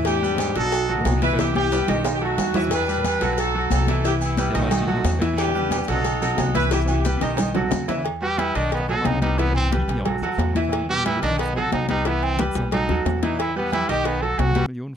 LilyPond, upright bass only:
\new Staff \with { instrumentName = "Upright bass" } { \clef bass \time 4/4 \key e \minor \tempo 4 = 180 e,4. b,,4. c,4~ | c,4. b,,4. e,4~ | e,4. b,,4. c,4~ | c,4. b,,4. e,4~ |
e,4. b,,4. c,4~ | c,4. b,,4. e,4~ | e,4. b,,4. c,4~ | c,4. b,,4 dis,8 e,4~ |
e,4. b,,4. c,4~ | c,4. b,,4 dis,8 e,4~ | e,4. b,,4. c,4 | }